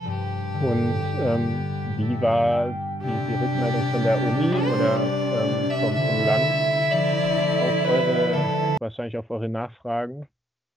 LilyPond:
<<
  \new Staff \with { instrumentName = "Fiddle" } { \time 3/4 \key c \major \tempo 4 = 62 g'2~ g'8 r8 | g'4. c''8 d''8. e''16 | e''4 d''4 b'8 a'8 | }
  \new Staff \with { instrumentName = "Cello" } { \time 3/4 \key c \major r2. | d'2. | e'2. | }
  \new Staff \with { instrumentName = "Harmonium" } { \time 3/4 \key c \major r2. | d'2.~ | d'2. | }
  \new Staff \with { instrumentName = "Harmonium" } { \clef bass \time 3/4 \key c \major r2. | <c g>2. | <f e'>2. | }
  \new Staff \with { instrumentName = "Harp" } { \time 3/4 \key c \major r2 e''16 f''16 g''8 | r2. | r2. | }
  \new Staff \with { instrumentName = "Harp" } { \clef bass \time 3/4 \key c \major g,8 d8 g8 b8 d'4 | c8 g8 d'8 g4 c8 | d8 a8 f8 a4 d8 | }
>>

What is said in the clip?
Und ähm, wie war die, die Rückmeldung von der Uni oder ähm, vom, vom Land auf eure, wahrscheinlich auf eure Nachfragen?